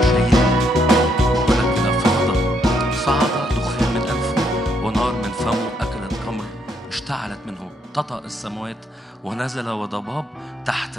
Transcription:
Already playing: upright piano F#3 B3 D#4 F#4 B4, violin section D#4 B4 F#5
0.02 fingered electric bass A1, kick, ride, tambourine
0.17 fingered electric bass A#1
0.31 fingered electric bass B1, horn section D#3 B3 F#4, upright piano B3 D#4 F#4 B4, violin section B4 B5, kick, snare, closed hi-hat
0.60 closed hi-hat, tambourine
0.74 fingered electric bass D#2, horn section G#3 E4 G#4, upright piano B3 D#4 F#4 B4, closed hi-hat
0.89 horn section D#3 B3 F#4, clean electric guitar D#4 F#4 B4, snare, clap, closed hi-hat, tambourine
1.18 fingered electric bass B1, upright piano B3 D#4 F#4 B4, kick, closed hi-hat, tambourine
1.33 snare
1.47 fingered electric bass B1, horn section F#3 C#4 A#4, violin section C#5 C#6, kick, snare, closed hi-hat, tambourine
1.62 upright piano A#3 C#4 F#4 A#4
1.75 fingered electric bass A#1, horn section A#3 F#4 C#5, closed hi-hat, tambourine
2.05 fingered electric bass F#1, horn section F#3 C#4 A#4, clean electric guitar C#4 F#4 A#4, snare, clap, closed hi-hat, tambourine
2.20 upright piano A#3 C#4 F#4 A#4, closed hi-hat
2.34 fingered electric bass A#1, kick, closed hi-hat, tambourine
2.63 fingered electric bass B1, horn section F#3 D#4 A#4, upright piano A#3 D#4 F#4 A#4, violin section D#5 D#6, kick, snare, closed hi-hat, tambourine
2.91 closed hi-hat, tambourine
3.06 fingered electric bass C#2, horn section D#3 A#3 G#4, upright piano A#3 D#4 F#4 A#4, closed hi-hat
3.21 clean electric guitar D#4 F#4 A#4, snare, clap, closed hi-hat, tambourine
3.36 muted fingered electric bass stroke
3.49 fingered electric bass A#1, upright piano A#3 D#4 F#4 A#4, kick, closed hi-hat, tambourine
3.65 snare
3.78 fingered electric bass B1, horn section F#3 C#4 A#4, violin section C#5 C#6, kick, snare, closed hi-hat, tambourine
3.93 upright piano A#3 C#4 F#4 A#4
4.07 fingered electric bass C#2, horn section A#3 F#4 C#5, closed hi-hat, tambourine
4.37 fingered electric bass A#1, horn section C#3 A#3 F#4, clean electric guitar C#4 F#4 A#4, snare, clap, closed hi-hat, tambourine
4.51 upright piano A#3 C#4 F#4 A#4, closed hi-hat
4.65 fingered electric bass A#1, kick, closed hi-hat, tambourine
4.94 fingered electric bass B1, upright piano B3 D#4 F#4 B4, violin section B4 B5, kick, snare, closed hi-hat, tambourine
5.23 closed hi-hat, tambourine
5.38 fingered electric bass D#2, upright piano B3 D#4 F#4 B4, closed hi-hat
5.52 clean electric guitar D#4 F#4 B4, snare, clap, closed hi-hat, tambourine
5.68 muted fingered electric bass stroke
5.81 fingered electric bass B1, upright piano B3 D#4 F#4 C#5, kick, closed hi-hat, tambourine
6.10 fingered electric bass B1, violin section A#4 A#5, kick, snare, closed hi-hat, tambourine
6.25 upright piano A#3 C#4 F#4 A#4
6.38 fingered electric bass A#1, closed hi-hat, tambourine
6.68 fingered electric bass F#1, clean electric guitar C#4 F#4 A#4, snare, clap, closed hi-hat, tambourine
6.83 upright piano A#3 C#4 F#4 A#4
6.97 fingered electric bass A#1, kick, closed hi-hat, tambourine
7.25 fingered electric bass B1, upright piano A#3 D#4 F#4 A#4, violin section C#5 C#6, kick, snare, closed hi-hat, tambourine
7.54 closed hi-hat, tambourine
7.69 fingered electric bass C#2, upright piano A#3 D#4 F#4 A#4, closed hi-hat
7.84 clean electric guitar D#4 F#4 A#4, snare, clap, closed hi-hat, tambourine
7.99 muted fingered electric bass stroke
8.11 fingered electric bass A#1, upright piano A#3 D#4 F#4 A#4, kick, closed hi-hat, tambourine
8.42 fingered electric bass B1, violin section B4 B5, kick, snare, tambourine
8.55 upright piano B3 D#4 F#4 B4
8.70 fingered electric bass B1, high tom, tambourine
9.00 fingered electric bass A#1, clean electric guitar D#4 F#4 B4, clap, tambourine
9.13 upright piano B3 D#4 F#4 B4, mid tom
9.29 fingered electric bass A#1, floor tom, tambourine
9.43 floor tom

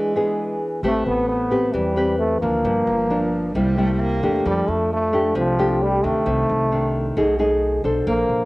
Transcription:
Already playing: nylon-string guitar E3 B3 D4 G#4, trombone G#3
0.16 nylon-string guitar B3 D4 G#4
0.83 upright bass A1, nylon-string guitar A3 C4 G4 B4, trombone A3
1.06 upright bass A1, trombone B3
1.29 trombone B3
1.51 nylon-string guitar C4 G4 B4
1.74 upright bass E2, nylon-string guitar E3, trombone G3
1.96 nylon-string guitar C4 G4 B4
2.19 trombone A3
2.41 upright bass D2, nylon-string guitar F3 A#3 D4, trombone A#3
2.64 upright bass G1, nylon-string guitar G2
2.87 upright bass G1, cello F3
3.10 nylon-string guitar F3 A#3 D4
3.55 upright bass C2, nylon-string guitar C3 G3 A#3 E4, cello G3
3.77 nylon-string guitar G3 A#3 E4, cello A3
3.93 cello A3
4.00 cello A#3
4.23 upright bass E2, nylon-string guitar A3 D4 G4
4.46 upright bass F2, nylon-string guitar F3, trombone G3
4.68 upright bass F2, trombone A3
4.93 trombone A3
5.13 nylon-string guitar A3 D4 G4
5.35 upright bass C2, nylon-string guitar C3, trombone F3
5.59 nylon-string guitar A3 D4 G4
5.82 trombone G3
6.03 upright bass D2, nylon-string guitar D#3 D4, trombone A3
6.26 upright bass C2, nylon-string guitar C3
6.49 upright bass C2
6.72 nylon-string guitar D#3 D4
7.17 upright bass B1, nylon-string guitar B2 A3 D#4 G#4
7.39 nylon-string guitar A3 D#4 G#4
7.84 upright bass B1, nylon-string guitar D4 A4 C5
8.07 upright bass A#1, nylon-string guitar A#3, trombone A#3
8.29 upright bass A#1

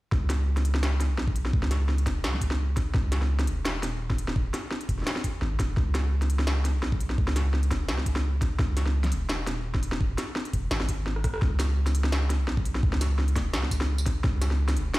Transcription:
0.12 808-style bass C#2, kick, snare
0.30 snare, closed hi-hat
0.57 snare, closed hi-hat
0.65 closed hi-hat
0.75 snare
0.83 snare
1.00 snare, closed hi-hat
1.10 808-style bass B1
1.18 snare
1.28 kick
1.36 closed hi-hat
1.45 snare
1.53 808-style bass C#2, kick
1.63 snare
1.71 snare, closed hi-hat
1.89 snare
1.98 closed hi-hat
2.06 808-style bass E1, kick, snare, closed hi-hat
2.24 808-style bass C#2, snare
2.34 snare
2.41 kick, closed hi-hat
2.51 snare
2.77 kick, snare, closed hi-hat
2.94 808-style bass C#2, kick, snare
3.12 snare, closed hi-hat
3.22 snare
3.39 snare, closed hi-hat
3.47 808-style bass E1, closed hi-hat
3.65 snare
3.83 808-style bass D#1, snare, closed hi-hat
4.10 kick, snare
4.18 closed hi-hat
4.28 snare
4.36 kick
4.54 snare, closed hi-hat
4.71 snare
4.81 closed hi-hat
4.89 808-style bass E1, kick, closed hi-hat
4.98 snare
5.03 snare
5.07 snare
5.11 snare
5.16 snare
5.24 kick, closed hi-hat
5.42 808-style bass G#1, snare
5.59 808-style bass E1, kick, snare, closed hi-hat
5.77 808-style bass C#2, kick, snare
5.95 snare, closed hi-hat
6.22 snare, closed hi-hat
6.30 closed hi-hat
6.39 snare
6.47 snare
6.65 snare, closed hi-hat
6.75 808-style bass B1
6.83 snare
6.92 kick
7.01 closed hi-hat
7.10 snare
7.18 808-style bass C#2, kick
7.28 snare
7.36 snare, closed hi-hat
7.54 snare
7.63 closed hi-hat
7.71 808-style bass E1, kick, snare, closed hi-hat
7.89 808-style bass C#2, snare
7.98 snare
8.06 kick, closed hi-hat
8.16 snare
8.42 kick, snare, closed hi-hat
8.59 808-style bass C#2, kick, snare
8.77 snare, closed hi-hat
8.86 snare
9.04 snare, closed hi-hat
9.12 808-style bass E1, closed hi-hat
9.29 snare
9.47 808-style bass D#1, snare, closed hi-hat
9.74 kick, snare
9.83 closed hi-hat
9.92 snare
10.01 kick
10.18 snare, closed hi-hat
10.36 snare
10.45 closed hi-hat
10.53 808-style bass E1, kick, closed hi-hat
10.71 808-style bass G#1, snare
10.80 snare
10.89 kick, closed hi-hat
11.06 snare
11.16 cross-stick
11.24 kick, cross-stick, closed hi-hat
11.34 cross-stick
11.36 cross-stick
11.38 cross-stick
11.40 808-style bass C#2, kick, cross-stick, snare
11.59 snare, closed hi-hat, tambourine
11.87 snare, closed hi-hat, tambourine
11.95 closed hi-hat
12.04 snare
12.12 snare
12.30 snare, closed hi-hat
12.40 808-style bass B1
12.48 snare
12.57 kick
12.65 closed hi-hat
12.75 snare
12.83 808-style bass C#2, kick
12.93 snare
13.01 snare, closed hi-hat, tambourine
13.19 snare
13.28 closed hi-hat
13.36 808-style bass E1, kick, snare, closed hi-hat
13.54 808-style bass C#2, snare
13.63 snare
13.71 kick, closed hi-hat, tambourine
13.81 snare
13.98 tambourine
14.06 kick, snare, closed hi-hat
14.24 808-style bass C#2, kick, snare
14.42 snare, closed hi-hat, tambourine
14.51 snare
14.68 snare, closed hi-hat, tambourine
14.77 808-style bass E1, closed hi-hat
14.94 snare

